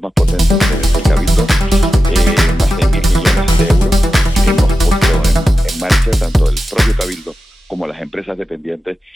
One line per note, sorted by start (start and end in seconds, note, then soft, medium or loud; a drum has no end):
0.17 0.23 E3 medium
0.17 kick loud
0.17 closed hi-hat medium
0.17 ride medium
0.17 tambourine soft
0.17 shaker loud
0.27 0.39 E1 medium
0.27 0.32 E3 medium
0.27 closed hi-hat soft
0.27 closed hi-hat medium
0.27 tambourine soft
0.39 0.50 E1 loud
0.39 0.43 E3 medium
0.39 open hi-hat loud
0.39 ride medium
0.39 tambourine medium
0.39 shaker medium
0.50 0.56 G3 medium
0.50 closed hi-hat medium
0.50 tambourine soft
0.61 0.65 G3 loud
0.61 kick loud
0.61 snare loud
0.61 clap loud
0.61 closed hi-hat medium
0.61 open hi-hat medium
0.61 ride medium
0.61 tambourine soft
0.72 0.83 E1 medium
0.72 0.78 E3 medium
0.72 closed hi-hat medium
0.83 0.94 E1 loud
0.83 0.87 E3 medium
0.83 open hi-hat loud
0.83 ride medium
0.83 tambourine medium
0.83 shaker medium
0.94 0.98 E3 medium
0.94 closed hi-hat medium
0.94 tambourine soft
1.05 1.11 G3 medium
1.05 kick loud
1.05 closed hi-hat medium
1.05 ride medium
1.05 tambourine soft
1.05 shaker medium
1.17 1.27 E1 medium
1.17 1.20 G3 loud
1.17 closed hi-hat medium
1.17 tambourine soft
1.27 1.38 E1 loud
1.27 1.33 E3 medium
1.27 open hi-hat loud
1.27 ride medium
1.27 tambourine medium
1.27 shaker medium
1.39 1.42 E3 medium
1.39 closed hi-hat medium
1.39 tambourine soft
1.49 1.53 E3 medium
1.49 kick loud
1.49 snare loud
1.49 clap loud
1.49 closed hi-hat medium
1.49 ride medium
1.49 shaker loud
1.60 1.71 E1 medium
1.60 1.66 G3 medium
1.60 snare soft
1.60 closed hi-hat medium
1.72 1.82 E1 loud
1.72 1.75 G3 loud
1.72 open hi-hat loud
1.72 ride medium
1.72 tambourine medium
1.72 shaker medium
1.83 1.88 E3 medium
1.83 closed hi-hat medium
1.83 tambourine soft
1.93 1.97 E3 medium
1.93 kick loud
1.93 closed hi-hat medium
1.93 ride medium
1.93 tambourine soft
1.93 shaker loud
2.04 2.15 E1 medium
2.04 2.08 E3 medium
2.04 snare soft
2.04 closed hi-hat medium
2.04 tambourine soft
2.16 2.27 E1 loud
2.16 2.21 G3 medium
2.16 open hi-hat loud
2.16 ride medium
2.16 tambourine medium
2.16 shaker medium
2.27 2.30 G3 loud
2.27 closed hi-hat medium
2.27 closed hi-hat soft
2.27 tambourine soft
2.37 2.43 E3 medium
2.37 kick loud
2.37 snare loud
2.37 clap loud
2.37 closed hi-hat medium
2.37 ride medium
2.37 tambourine soft
2.37 shaker medium
2.49 2.59 E1 medium
2.49 2.52 E3 medium
2.49 closed hi-hat medium
2.60 2.71 E1 loud
2.60 2.63 E3 medium
2.60 kick medium
2.60 open hi-hat loud
2.60 ride medium
2.60 tambourine medium
2.60 shaker medium
2.71 2.76 G3 medium
2.71 closed hi-hat medium
2.71 tambourine soft
2.82 2.85 G3 loud
2.82 kick loud
2.82 closed hi-hat medium
2.82 ride medium
2.82 tambourine soft
2.82 shaker medium
2.93 3.03 E1 medium
2.93 2.98 E3 medium
2.93 closed hi-hat medium
2.93 tambourine soft
3.04 3.15 E1 loud
3.04 3.07 E3 medium
3.04 open hi-hat loud
3.04 ride medium
3.04 tambourine medium
3.04 shaker medium
3.15 3.18 E3 medium
3.15 closed hi-hat medium
3.15 tambourine soft
3.26 3.32 G3 medium
3.26 kick loud
3.26 snare loud
3.26 clap loud
3.26 closed hi-hat medium
3.26 ride medium
3.26 tambourine soft
3.26 shaker medium
3.37 3.48 E1 medium
3.37 3.40 G3 loud
3.37 closed hi-hat medium
3.48 3.59 E1 loud
3.48 3.54 E3 medium
3.48 snare loud
3.48 open hi-hat loud
3.48 open hi-hat medium
3.48 ride medium
3.48 tambourine medium
3.59 3.63 E3 medium
3.59 closed hi-hat medium
3.59 tambourine soft
3.70 3.73 E3 medium
3.70 kick loud
3.70 closed hi-hat medium
3.70 ride medium
3.70 tambourine soft
3.70 shaker medium
3.81 3.92 E1 medium
3.81 3.87 G3 medium
3.81 closed hi-hat soft
3.81 closed hi-hat medium
3.81 tambourine soft
3.92 4.03 E1 loud
3.92 3.96 G3 loud
3.92 open hi-hat loud
3.92 ride medium
3.92 tambourine medium
3.92 shaker medium
4.03 4.09 E3 medium
4.03 closed hi-hat medium
4.03 tambourine soft
4.13 4.18 E3 medium
4.13 kick loud
4.13 snare loud
4.13 clap loud
4.13 closed hi-hat medium
4.13 open hi-hat medium
4.13 ride medium
4.13 tambourine soft
4.25 4.36 E1 medium
4.25 4.29 E3 medium
4.25 closed hi-hat medium
4.36 4.47 E1 loud
4.36 4.42 G3 medium
4.36 open hi-hat loud
4.36 ride medium
4.36 tambourine medium
4.36 shaker medium
4.47 4.51 G3 loud
4.47 closed hi-hat medium
4.47 tambourine soft
4.58 4.64 E3 medium
4.58 kick loud
4.58 closed hi-hat medium
4.58 ride medium
4.58 tambourine soft
4.58 shaker loud
4.69 4.80 E1 medium
4.69 4.73 E3 medium
4.69 closed hi-hat medium
4.69 tambourine soft
4.80 4.91 E1 loud
4.80 4.84 E3 medium
4.80 open hi-hat loud
4.80 ride medium
4.80 tambourine medium
4.80 shaker medium
4.91 4.97 G3 medium
4.91 closed hi-hat medium
4.91 tambourine soft
5.02 5.06 G3 loud
5.02 kick loud
5.02 snare loud
5.02 clap loud
5.02 closed hi-hat medium
5.02 ride medium
5.02 tambourine soft
5.02 shaker medium
5.13 5.24 E1 medium
5.13 5.19 E3 medium
5.13 snare soft
5.13 closed hi-hat medium
5.24 5.35 E1 loud
5.24 5.28 E3 medium
5.24 open hi-hat loud
5.24 ride medium
5.24 tambourine medium
5.24 shaker medium
5.36 5.39 E3 medium
5.36 closed hi-hat medium
5.36 tambourine soft
5.47 kick loud
5.47 closed hi-hat medium
5.47 ride medium
5.47 tambourine soft
5.58 open hi-hat medium
5.58 tambourine soft
5.69 open hi-hat loud
5.69 ride medium
5.69 tambourine medium
5.80 closed hi-hat medium
5.80 tambourine soft
5.91 kick loud
5.91 clap loud
5.91 closed hi-hat medium
5.91 ride medium
5.91 tambourine soft
6.02 closed hi-hat medium
6.13 kick medium
6.13 open hi-hat loud
6.13 ride medium
6.13 tambourine medium
6.24 closed hi-hat medium
6.24 tambourine soft
6.35 kick loud
6.35 closed hi-hat medium
6.35 ride medium
6.35 tambourine soft
6.46 closed hi-hat medium
6.46 tambourine soft
6.57 open hi-hat loud
6.57 ride medium
6.57 tambourine medium
6.68 closed hi-hat medium
6.68 tambourine soft
6.79 kick loud
6.79 clap loud
6.79 closed hi-hat medium
6.79 ride medium
6.79 tambourine soft
6.90 closed hi-hat medium
7.01 open hi-hat loud
7.01 ride medium
7.01 tambourine medium
7.12 closed hi-hat medium
7.12 tambourine soft